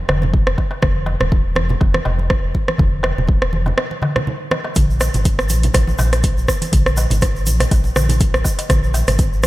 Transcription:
0.08 analog synth bass F1, cross-stick, high conga, darbuka tek, darbuka dum
0.22 muted conga, high conga, low conga
0.34 kick, low conga
0.47 analog synth bass F1, cross-stick
0.58 kick, muted conga, darbuka tek
0.71 darbuka ka, darbuka tek
0.82 analog synth bass F1, kick, cross-stick, muted conga, darbuka dum
1.06 darbuka ka, muted conga
1.20 analog synth bass D#1, cross-stick, low conga
1.32 kick, muted conga
1.56 analog synth bass F1, cross-stick, high conga
1.69 muted conga, low conga
1.81 analog synth bass F1, kick, high conga, darbuka tek, low conga
1.94 cross-stick, muted conga, high conga
2.05 analog synth bass F1, darbuka ka, darbuka tek, low conga
2.18 muted conga, high conga
2.30 kick, cross-stick
2.44 analog synth bass F1
2.55 kick, muted conga
2.68 cross-stick, high conga
2.78 analog synth bass F1, kick, muted conga, darbuka dum
3.03 cross-stick, darbuka ka, muted conga, darbuka tek
3.17 analog synth bass D#1, low conga
3.28 kick, muted conga
3.42 cross-stick
3.53 analog synth bass F1, high conga
3.66 darbuka ka, muted conga, low conga
3.78 cross-stick, darbuka tek
3.91 muted conga
4.02 high conga, darbuka tek, darbuka dum
4.16 cross-stick, muted conga, high conga, low conga
4.27 low conga
4.51 cross-stick, muted conga, high conga, darbuka tek
4.64 darbuka ka, darbuka tek
4.75 analog synth bass A#1, kick, closed hi-hat, muted conga, darbuka dum, shaker
4.90 shaker
5.00 cross-stick, closed hi-hat, muted conga, darbuka ka, shaker
5.14 analog synth bass G#1, closed hi-hat, low conga, shaker
5.25 kick, closed hi-hat, muted conga, shaker
5.39 cross-stick, shaker
5.49 analog synth bass A#1, closed hi-hat, high conga, shaker
5.63 closed hi-hat, muted conga, low conga, shaker
5.73 analog synth bass A#1, kick, cross-stick, closed hi-hat, high conga, darbuka tek, low conga, shaker
5.87 muted conga, high conga, shaker
5.99 analog synth bass A#1, darbuka ka, darbuka tek, low conga, shaker
6.13 cross-stick, closed hi-hat, muted conga, high conga, shaker
6.23 kick, closed hi-hat, shaker
6.37 analog synth bass A#1, shaker
6.48 kick, cross-stick, muted conga, shaker
6.62 closed hi-hat, high conga, shaker
6.72 analog synth bass A#1, kick, closed hi-hat, muted conga, darbuka dum, shaker
6.86 cross-stick, shaker
6.97 closed hi-hat, muted conga, darbuka ka, darbuka tek, shaker
7.10 analog synth bass G#1, closed hi-hat, low conga, shaker
7.22 kick, cross-stick, closed hi-hat, muted conga, shaker
7.36 shaker
7.46 analog synth bass A#1, closed hi-hat, high conga, shaker
7.60 cross-stick, closed hi-hat, darbuka ka, muted conga, low conga, shaker
7.71 analog synth bass A#1, kick, closed hi-hat, darbuka tek, shaker
7.84 muted conga, shaker
7.96 analog synth bass A#1, cross-stick, darbuka tek, high conga, darbuka dum, shaker
8.09 closed hi-hat, muted conga, high conga, low conga, shaker
8.20 kick, closed hi-hat, low conga, shaker
8.34 analog synth bass A#1, cross-stick, shaker
8.44 kick, muted conga, darbuka tek, shaker
8.59 closed hi-hat, darbuka ka, darbuka tek, shaker
8.69 analog synth bass A#1, kick, cross-stick, closed hi-hat, muted conga, darbuka dum, shaker
8.83 shaker
8.94 closed hi-hat, darbuka ka, muted conga, shaker
9.07 analog synth bass G#1, cross-stick, closed hi-hat, low conga, shaker
9.19 kick, closed hi-hat, muted conga, shaker
9.33 shaker
9.43 analog synth bass A#1, cross-stick, closed hi-hat, high conga, shaker

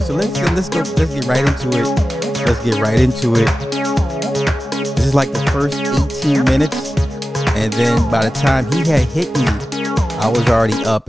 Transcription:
Already playing: analog synth pad C#3 G#3 G#4 C#5, acid bass E3
0.10 snare, shaker
0.22 acid bass C#4, open hi-hat, ride
0.35 acid bass C#3, closed hi-hat, shaker
0.47 acid bass B2, kick, snare, clap, closed hi-hat, ride, shaker
0.60 shaker
0.72 acid bass C#4, cross-stick, open hi-hat, ride
0.85 closed hi-hat, shaker
0.96 acid bass C#3, kick, closed hi-hat, ride, shaker
1.10 shaker
1.22 open hi-hat, ride
1.35 acid bass C#3, cross-stick, closed hi-hat, ride, shaker
1.47 acid bass B2, kick, snare, clap, closed hi-hat, ride, shaker
1.60 acid bass C#3, shaker
1.72 acid bass C#4, open hi-hat, ride
1.85 snare, closed hi-hat, shaker
1.97 acid bass E3, kick, cross-stick, snare, closed hi-hat, ride, shaker
2.10 snare, open hi-hat, ride, shaker
2.22 acid bass C#4, snare, open hi-hat, ride
2.35 acid bass C#3, snare, closed hi-hat, ride, shaker
2.47 acid bass B2, kick, snare, clap, closed hi-hat, ride, shaker
2.60 ride, shaker
2.72 acid bass C#4, cross-stick, open hi-hat, ride
2.85 closed hi-hat, shaker
2.97 acid bass C#3, kick, closed hi-hat, ride, shaker
3.10 shaker
3.22 open hi-hat, ride
3.35 acid bass C#3, cross-stick, closed hi-hat, shaker
3.47 acid bass B2, kick, snare, clap, closed hi-hat, ride, shaker
3.60 acid bass C#3, shaker
3.72 acid bass C#4, open hi-hat, ride
3.85 snare, closed hi-hat, shaker
3.96 acid bass E3, kick, cross-stick, closed hi-hat, ride, shaker
4.10 snare, shaker
4.22 acid bass C#4, open hi-hat, ride
4.35 acid bass C#3, closed hi-hat, shaker
4.47 acid bass B2, kick, snare, clap, closed hi-hat, ride, shaker
4.60 shaker
4.72 acid bass C#4, cross-stick, open hi-hat, ride
4.85 closed hi-hat, shaker
4.97 acid bass C#3, kick, closed hi-hat, ride, shaker
5.10 shaker
5.22 open hi-hat, ride
5.35 acid bass C#3, cross-stick, closed hi-hat, ride, shaker
5.47 acid bass B2, kick, snare, clap, closed hi-hat, ride, shaker
5.60 acid bass C#3, shaker
5.72 acid bass C#4, open hi-hat, ride
5.85 snare, closed hi-hat, shaker
5.97 acid bass E3, kick, cross-stick, closed hi-hat, shaker
6.10 open hi-hat, shaker
6.22 acid bass C#3, open hi-hat, ride
6.35 acid bass C#4, closed hi-hat, shaker
6.46 acid bass C#2, kick, clap, closed hi-hat, ride, shaker
6.60 acid bass C#4, shaker
6.72 acid bass B3, cross-stick, snare, open hi-hat, ride
6.85 closed hi-hat, shaker
6.97 acid bass C#3, analog synth pad A#4, kick, closed hi-hat, ride, shaker
7.10 shaker
7.22 open hi-hat, ride
7.35 acid bass C#3, cross-stick, closed hi-hat, shaker
7.47 acid bass B2, kick, snare, clap, closed hi-hat, ride, shaker
7.60 acid bass C#3, shaker
7.72 acid bass C#4, open hi-hat, ride
7.85 snare, closed hi-hat, shaker
7.97 acid bass E3, kick, cross-stick, closed hi-hat, ride, shaker
8.10 snare, shaker
8.22 acid bass C#4, open hi-hat, ride
8.35 acid bass C#3, closed hi-hat, shaker
8.47 acid bass B2, kick, snare, clap, closed hi-hat, ride, shaker
8.60 shaker
8.72 acid bass C#4, cross-stick, open hi-hat, ride
8.85 closed hi-hat, shaker
8.97 acid bass C#3, kick, closed hi-hat, ride, shaker
9.10 shaker
9.22 open hi-hat, ride
9.35 acid bass C#3, cross-stick, closed hi-hat, ride, shaker
9.47 acid bass B2, kick, snare, clap, closed hi-hat, ride, shaker
9.60 acid bass C#3, shaker
9.72 acid bass C#4, open hi-hat, ride
9.84 snare, closed hi-hat, shaker
9.97 acid bass E3, kick, cross-stick, snare, closed hi-hat, ride, shaker
10.10 snare, open hi-hat, ride, shaker
10.22 acid bass C#4, snare, open hi-hat, ride
10.35 acid bass C#3, snare, closed hi-hat, ride, shaker
10.47 acid bass B2, kick, snare, clap, closed hi-hat, ride, shaker
10.60 ride, shaker
10.72 acid bass C#4, cross-stick, open hi-hat, ride
10.85 closed hi-hat, shaker

